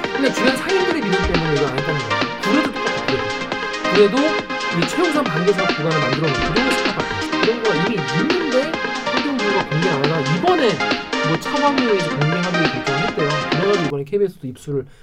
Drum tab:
CC |------------------------------------------------|------------------------------------------------|------------------------------------------------|------------------------------------------------|
HH |x--x--o--x--x--x--o--x--x--x--o--x--x--x--o--x--|x--x--o--x--x--x--o--x--x--x--o--x--x--x--o--x--|x--x--o--x--x--x--o--x--x--x--o--x--x--x--o--x--|x--x--o--x--x--x--o--x--x--x--o--x--x--x--o--x--|
SH |x-----x--x--x-----x--x--x-----x--x--x-----x--x--|x-----x--x--x-----x--x--x-----x--x--x-----x--x--|x-----x--x--x-----x--x--x-----x--x--x-----x--x--|x-----x--x--x-----x--x--x-----x--x--x-----x--x--|
SD |---r--------o-----r-----------------o--r--------|---r--------o-----------------r-----o--r--------|---r--------o-----r-----------------o--r--------|---r--------o-----------o---o---o---o---o---o---|
BD |o-----------o-----------o-----------o-----------|o-----------o-----------o-----------o-----------|o-----------o-----------o-----------o-----------|o-----------o-----------o-----------------------|

CC |x-----------------------------------------------|------------------------------------------------|------------------------------------------------|------------------------------------------------|
HH |x--x--o--x--x--x--o--x--x--x--o--x--x--x--o--x--|x--x--o--x--x--x--o--x--x--x--o--x--x--x--o--x--|x--x--o--x--x--x--o--x--x--x--o--x--x--x--o--x--|x--x--o--x--x--x--o--x--x--x--o--x--x--x--o--x--|
SH |x-----x--x--x-----x--x--x-----x--x--x-----x--x--|x-----x--x--x-----x--x--x-----x--x--x-----x--x--|x-----x--x--x-----x--x--x-----x--x--x-----x--x--|x-----x--x--x-----x--x--x-----x--x--x-----x--x--|
SD |---r--------o-----r-----------------o--r--------|---r--------o-----------------r-----o--r--------|---r--------o-----r-----------------o--r--------|---r--------o-----------------r-----o--r--------|
BD |o-----------o-----------o-----------o-----------|o-----------o-----------o-----------o-----------|o-----------o-----------o-----------o-----------|o-----------o-----------o-----------o-----------|